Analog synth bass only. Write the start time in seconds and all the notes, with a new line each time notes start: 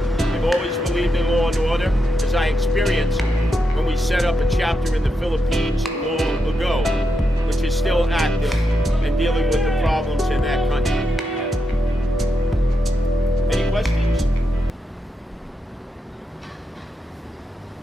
Already playing: E1
0.19 D1
1.05 E1
1.53 E1
1.86 E1
2.86 D1
3.19 A1
3.53 E1
4.19 E1
5.53 D1
6.39 E1
6.86 E1
7.19 E1
8.19 D1
8.52 A1
8.86 E1
9.53 E1
10.86 D1
11.72 E1
12.19 E1
12.53 E1
13.52 D1
13.85 A1
14.19 E1